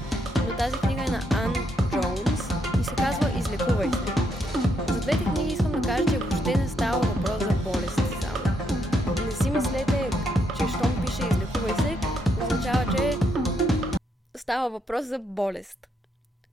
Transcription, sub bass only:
0.12 0.28 F1 medium
0.60 0.76 F1 loud
1.07 1.23 F1 loud
1.45 1.51 F1 medium
1.55 1.71 F1 medium
2.03 2.18 F1 medium
2.50 2.66 F1 loud
2.98 3.14 F1 loud
3.35 3.41 F1 medium
3.45 3.61 F1 medium
3.93 4.09 F1 medium
4.41 4.57 F1 medium
4.88 5.04 F1 loud
5.26 5.32 F1 loud
5.36 5.52 F1 medium
5.83 5.99 F1 medium
6.31 6.47 F1 loud
6.79 6.95 F1 loud
7.16 7.22 F1 loud
7.26 7.42 F1 loud
7.74 7.90 F1 medium
8.22 8.38 F1 loud
8.69 8.85 F1 loud
9.07 9.13 F1 medium
9.17 9.33 F1 loud
9.64 9.80 F1 medium
10.12 10.28 F1 loud
10.60 10.76 F1 loud
10.97 11.03 F1 medium
11.07 11.23 F1 medium
11.55 11.71 F1 medium
12.02 12.18 F1 loud
12.50 12.66 F1 loud
12.88 12.94 F1 medium
12.98 13.14 F1 loud
13.45 13.61 F1 medium
13.93 13.97 F1 loud

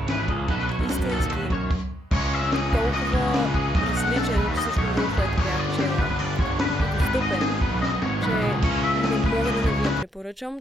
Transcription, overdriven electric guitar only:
0.07 0.28 G#3 medium
0.07 0.28 C#4 medium
0.07 0.28 E4 medium
0.07 0.27 G#4 loud
0.28 muted overdriven electric guitar stroke medium
0.49 0.70 F#3 medium
0.49 0.69 B3 medium
0.49 0.69 D#4 medium
0.49 0.69 A4 loud
0.70 muted overdriven electric guitar stroke medium
0.90 muted overdriven electric guitar stroke soft
1.11 1.30 F#3 medium
1.11 1.31 B3 medium
1.11 1.31 D#4 medium
1.11 1.31 A4 medium
1.31 muted overdriven electric guitar stroke soft
1.51 muted overdriven electric guitar stroke soft
2.11 2.72 C#3 medium
2.11 2.72 E3 medium
2.11 2.73 G#3 loud
2.11 2.73 C#4 loud
2.74 3.32 C#3 medium
2.74 3.34 E3 medium
2.74 3.34 G#3 medium
2.74 3.34 C#4 medium
3.34 3.73 C#3 medium
3.34 3.74 E3 medium
3.34 3.75 G#3 medium
3.34 3.75 C#4 medium
3.75 4.35 B2 medium
3.75 4.38 F#3 medium
3.75 4.36 A3 medium
3.75 4.34 D#4 loud
4.35 4.98 F#3 medium
4.35 4.96 A3 medium
4.35 4.96 D#4 medium
4.40 4.96 B2 medium
4.97 5.37 B2 medium
4.97 5.39 F#3 medium
4.97 5.38 A3 medium
4.97 5.39 D#4 medium
5.38 5.98 G2 medium
5.38 5.98 D3 loud
5.38 5.99 G3 medium
5.38 5.99 B3 medium
5.38 5.97 D4 loud
5.98 6.57 G2 medium
5.98 6.58 D3 medium
5.98 6.59 G3 medium
5.98 6.61 B3 medium
5.98 6.58 D4 medium
6.59 6.99 G2 medium
6.59 6.99 D3 medium
6.59 7.00 G3 medium
6.59 7.02 B3 medium
6.59 7.01 D4 medium
7.00 7.60 G#2 medium
7.00 7.60 D#3 medium
7.00 7.63 G#3 medium
7.00 7.62 B3 loud
7.00 7.60 D#4 loud
7.61 8.20 G#2 medium
7.61 8.21 D#3 medium
7.61 8.22 G#3 medium
7.61 8.24 B3 medium
7.61 8.21 D#4 medium
8.21 8.61 G#2 medium
8.21 8.61 D#3 medium
8.21 8.63 G#3 medium
8.21 8.64 B3 loud
8.21 8.63 D#4 medium
8.62 9.22 C#3 medium
8.62 9.23 G#3 medium
8.62 9.24 C#4 loud
8.62 9.23 E4 loud
9.24 9.83 C#3 medium
9.24 9.85 G#3 medium
9.24 9.85 C#4 medium
9.24 9.84 E4 medium
9.84 10.03 C#3 medium
9.84 10.03 G#3 medium
9.84 10.03 C#4 loud
9.84 10.03 E4 medium

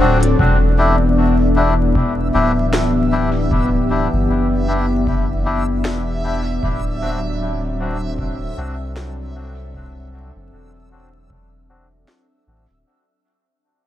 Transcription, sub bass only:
0.00 0.35 D1 medium
0.39 2.31 E1 loud
2.34 4.08 D1 medium
4.13 4.27 G1 medium
4.29 5.86 F#1 medium
5.85 6.59 E1 medium
6.63 8.54 D1 medium
8.57 10.31 C2 medium
10.36 10.50 F#1 medium
10.52 12.05 E1 medium
12.47 12.67 A1 medium
12.69 12.84 D1 medium

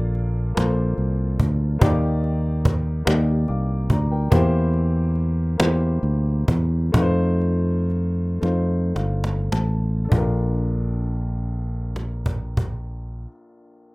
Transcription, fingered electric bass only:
0.00 0.52 A#1 medium
0.57 0.95 A#1 medium
0.98 1.36 C2 medium
1.40 1.78 D2 medium
1.81 3.02 D#2 medium
3.07 3.45 D#2 medium
3.49 3.87 C2 medium
3.90 4.28 D2 medium
4.32 5.55 E2 medium
5.60 6.00 E2 medium
6.03 6.44 D2 medium
6.48 6.90 E2 medium
6.94 8.38 F2 medium
8.42 8.92 F2 medium
8.96 9.48 G1 medium
9.53 10.08 A1 medium
10.12 13.25 A#1 medium

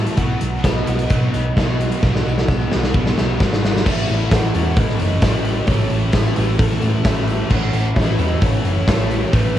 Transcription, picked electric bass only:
0.17 0.35 B1 medium
0.42 0.59 B1 medium
0.64 0.82 B1 medium
0.87 1.05 B1 medium
1.11 1.28 B2 medium
1.34 1.52 B1 medium
1.56 1.91 B1 medium
2.03 2.20 B1 loud
2.26 2.43 B1 medium
2.48 2.66 B1 medium
2.75 2.91 B1 loud
2.94 3.12 B1 medium
3.20 3.36 B1 medium
3.41 3.86 G#1 medium
3.86 4.04 A1 medium
4.10 4.28 A1 medium
4.31 4.50 A1 loud
4.55 4.73 E2 loud
4.77 4.95 A1 loud
5.00 5.18 F#1 medium
5.22 5.59 A1 medium
5.67 5.86 A1 loud
5.91 6.09 A1 loud
6.13 6.32 A1 loud
6.38 6.56 A1 loud
6.59 6.78 A1 loud
6.83 7.01 A2 medium
7.05 7.41 A1 medium
7.51 7.69 A1 loud
7.73 7.91 A1 loud
7.96 8.14 A1 medium
8.19 8.37 E2 medium
8.42 8.60 A1 loud
8.65 8.83 F#1 medium
8.87 9.23 A1 loud
9.33 9.51 A1 medium

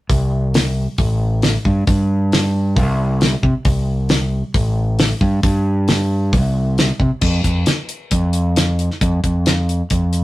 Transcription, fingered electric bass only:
0.09 0.86 C2 medium
0.98 1.56 A1 medium
1.65 1.84 G2 medium
1.87 2.78 G2 medium
2.76 3.34 C2 medium
3.43 3.53 C3 medium
3.65 4.42 C2 medium
4.54 5.12 A1 medium
5.21 5.40 G2 medium
5.43 6.34 G2 medium
6.32 6.90 C2 medium
7.00 7.09 C3 medium
7.21 7.41 F2 medium
7.44 7.64 F2 medium
8.12 8.88 F2 medium
9.02 9.20 F2 medium
9.24 9.81 F2 medium
9.91 10.23 F2 medium

